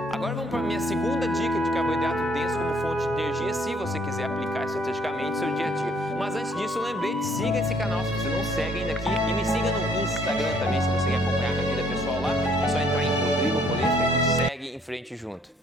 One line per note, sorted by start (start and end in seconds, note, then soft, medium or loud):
0.00 0.55 F#2 soft
0.00 0.23 C#3 soft
0.00 0.55 C#3 soft
0.00 0.13 A3 soft
0.00 0.56 A3 soft
0.00 0.55 C#4 soft
0.00 0.24 F#4 medium
0.00 0.55 A4 soft
0.00 0.12 C#5 soft
0.00 0.21 C#5 soft
0.00 0.56 C#5 soft
0.00 0.21 A5 soft
0.12 0.48 A3 soft
0.12 0.48 C#5 soft
0.24 0.55 C#3 soft
0.51 3.87 E2 soft
0.51 2.10 E2 soft
0.51 2.12 E4 medium
0.51 3.80 B4 soft
0.51 3.79 G#5 soft
0.79 2.11 B3 soft
0.92 1.29 B3 soft
0.92 1.29 E5 soft
1.06 3.87 G#5 soft
1.32 1.69 G#4 soft
1.32 2.94 B4 soft
1.32 1.69 E5 soft
1.59 3.22 E4 soft
1.73 2.09 B3 soft
1.73 2.09 E5 soft
1.85 2.38 B2 soft
2.11 2.80 B2 soft
2.11 4.13 B3 soft
2.11 2.56 A4 medium
2.39 3.51 B2 soft
2.54 2.93 B3 soft
2.54 3.83 G#4 medium
2.54 2.93 E5 soft
2.67 3.87 G#4 soft
2.95 3.35 G#4 soft
2.95 4.74 B4 soft
2.95 3.35 E5 soft
3.23 3.87 E4 soft
3.39 3.80 B3 soft
3.39 3.80 E5 soft
3.52 3.87 B2 soft
3.82 7.45 G2 soft
3.82 5.62 G2 soft
3.82 6.51 G4 medium
3.82 7.05 B4 soft
3.82 4.64 G5 soft
4.14 5.64 B3 soft
4.29 4.71 B3 soft
4.29 4.71 D5 soft
4.45 6.24 G4 soft
4.73 5.17 G4 soft
4.73 6.53 B4 soft
4.73 5.17 D5 soft
4.73 6.54 G5 medium
5.05 6.83 D4 soft
5.19 5.61 B3 soft
5.19 5.62 D5 soft
5.36 5.95 D3 soft
5.65 6.37 D3 soft
5.65 7.45 B3 soft
5.96 7.12 D3 soft
6.10 6.51 B3 soft
6.10 6.51 D5 soft
6.25 7.45 G4 soft
6.52 6.95 G4 soft
6.52 7.45 B4 soft
6.52 6.96 D5 soft
6.52 7.00 C#6 medium
6.84 7.45 D4 soft
6.99 7.39 B3 soft
6.99 7.39 D5 soft
6.99 7.42 B5 soft
7.13 7.45 D3 soft
7.23 10.61 A2 soft
7.28 10.52 A3 soft
7.32 11.22 C#3 soft
7.37 10.68 E4 soft
7.41 10.63 A1 medium
7.41 9.02 A2 medium
7.41 10.63 A2 medium
7.41 9.02 C#5 medium
7.41 9.03 C#5 medium
7.41 9.03 E5 medium
7.84 8.21 A3 soft
7.84 8.21 C#5 soft
8.24 8.61 C#4 soft
8.24 8.61 C#5 soft
8.66 9.03 A3 soft
8.66 9.03 C#5 soft
9.05 9.72 E3 soft
9.05 9.83 C#5 medium
9.05 9.45 E5 medium
9.05 9.44 A5 medium
9.46 9.84 A3 soft
9.46 9.84 C#5 soft
9.46 10.64 E5 medium
9.46 10.64 G#5 medium
9.87 10.23 C#4 soft
9.87 10.24 C#5 soft
9.87 10.27 E5 medium
10.26 10.64 A3 soft
10.26 10.64 C#5 soft
10.26 10.67 D5 medium
10.49 13.77 F#2 medium
10.53 13.79 A3 soft
10.63 13.78 F#2 medium
10.63 13.84 A4 soft
10.63 12.21 C#5 medium
10.63 12.21 F#5 medium
10.67 13.79 F#1 medium
10.67 12.21 F#2 medium
10.67 12.22 C#5 medium
10.67 11.47 C#5 medium
11.07 11.43 A3 soft
11.07 11.43 A4 soft
11.46 11.83 C#4 soft
11.46 11.83 A4 soft
11.46 11.86 B4 medium
11.87 12.22 A3 soft
11.87 12.23 A4 medium
11.87 12.23 A4 soft
12.24 12.88 C#3 soft
12.24 13.82 A4 medium
12.24 12.44 C#5 medium
12.24 12.43 E5 medium
12.44 12.64 E5 medium
12.44 12.63 G#5 medium
12.63 13.00 A3 soft
12.63 13.00 A4 soft
12.63 13.82 D5 medium
12.63 13.78 F#5 medium
13.04 13.39 C#3 soft
13.04 13.39 A4 medium
13.44 13.80 A3 soft
13.44 13.80 A4 medium
13.65 14.49 E2 medium
13.71 14.49 G#3 medium
13.75 14.49 E4 medium
13.79 14.49 B4 medium
13.79 14.49 E5 medium
13.79 14.49 G#5 medium
13.83 14.49 E1 medium
13.83 14.49 E2 medium
13.83 14.49 E5 medium
14.26 14.49 G#3 medium
14.26 14.49 B4 medium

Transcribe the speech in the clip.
Agora vamos para a minha segunda dica de carboidrato denso como fonte de energia, se você quiser aplicar estrategicamente no seu dia a dia. Mas antes disso, lembrete, siga esse canal se você não segue ainda aqui e me siga no Instagram também, se você quer acompanhar minha vida pessoal lá. É só entrar em Rodrigo Polesco que a gente segue em frente junto.